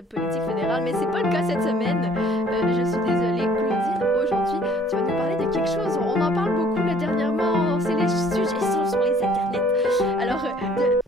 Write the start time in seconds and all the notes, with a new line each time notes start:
0.16 E3 E4 E5
0.47 G3 G4 A4
0.62 E3 E4 E5
0.93 G3 G4 A4
1.08 G3 G4 A4
1.23 F3 F4 F5
1.54 A3 A4 C5
1.85 F3 F4 F5
2.15 A3 A4 C5
2.46 A3 A4 C5
2.62 F3 F4 F5
2.92 A3 A4 C5
3.08 F3 F4 F5
3.39 A3 A4 C5
3.55 A3 A4 C5
3.70 G3 G4 G5
4.01 B3 B4 D5
4.31 G3 G4 G5
4.61 B3 B4 D5
4.92 G3 G4 A4
5.08 E3 E4 E5
5.39 G3 G4 A4
5.54 E3 E4 E5
5.85 G3 G4 A4
6.00 G3 G4 A4
6.15 F3 F4 F5
6.45 A3 A4 C5
6.76 F3 F4 F5
7.07 A3 A4 C5
7.38 A3 A4 C5
7.54 F3 F4 F5
7.85 A3 A4 C5
8.00 F3 F4 F5
8.31 A3 A4 C5
8.46 A3 A4 C5
8.61 G3 G4 G5
8.92 B3 B4 D5
9.22 G3 G4 G5
9.54 B3 B4 D5
9.84 B3 B4 C5
10.00 G3 G4
10.30 C4 C5
10.61 G3 G4
10.77 B3 B4